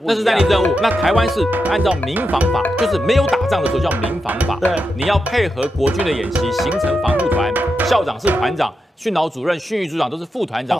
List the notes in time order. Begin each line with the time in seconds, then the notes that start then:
0.39 B4, bombo low, cowbell, djembe tone, djembe bass
0.52 djembe bass
0.64 bombo rim, djembe slap, djembe tone
0.76 D#5, cowbell
0.90 djembe slap, djembe bass
1.03 bombo rim, djembe tone
1.13 C#5, bombo rim, bombo low, djembe bass
1.28 bombo rim, cowbell, djembe slap
1.40 B4, djembe slap, djembe tone, djembe bass
1.53 bombo rim, djembe slap
1.65 bombo rim, cowbell, djembe tone
1.78 bombo low, djembe slap, djembe tone, djembe bass
1.91 cowbell, djembe slap, djembe bass
2.03 bombo rim
2.16 djembe slap
2.29 djembe tone
2.41 B4, bombo low, cowbell, djembe bass
2.65 bombo rim, djembe slap, djembe tone
2.77 D#5, cowbell, djembe slap
2.91 C#5, djembe bass
3.04 bombo rim
3.15 bombo rim, bombo low
3.28 B4, bombo rim, cowbell, djembe slap
3.41 C#5, djembe slap, djembe tone, djembe bass
3.53 bombo rim
3.66 bombo rim, cowbell, djembe tone
3.78 bombo low, djembe slap, djembe tone
3.91 cowbell, djembe slap, djembe bass
4.03 bombo rim, djembe tone
4.28 djembe slap, djembe tone
4.40 bombo low, cowbell, djembe tone, djembe bass
4.65 bombo rim, djembe slap, djembe tone
4.77 cowbell, djembe tone
4.90 djembe bass
5.02 bombo rim, djembe slap, djembe tone
5.14 bombo rim, bombo low
5.26 bombo rim, cowbell, djembe slap
5.38 djembe slap, djembe tone, djembe bass
5.51 bombo rim
5.63 bombo rim, cowbell
5.74 bombo low, djembe slap, djembe tone
5.86 cowbell, djembe slap, djembe tone, djembe bass
5.99 bombo rim, djembe slap
6.12 djembe tone
6.23 djembe tone
6.35 B4, bombo rim, bombo low, cowbell, djembe tone, djembe bass
6.47 bombo rim
6.59 bombo rim, djembe slap, djembe tone
6.72 D#5, cowbell
6.83 bombo rim, djembe tone, djembe bass
6.95 djembe tone
7.07 B4, bombo low, djembe tone
7.19 bombo rim, cowbell, djembe slap
7.32 djembe tone, djembe bass
7.44 bombo rim
7.56 cowbell, djembe slap
7.67 bombo rim, bombo low, djembe tone
7.79 cowbell, djembe slap, djembe bass
7.91 bombo rim
8.02 bombo rim, djembe slap
8.16 bombo rim
8.26 F#4, bombo low, cowbell, djembe slap, djembe bass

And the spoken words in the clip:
那是战地政务。那台湾是按照民防法，就是没有打仗的时候叫民防法。对，你要配合国军的演习，形成防护团，校长是团长，训导主任、训育组长都是副团长。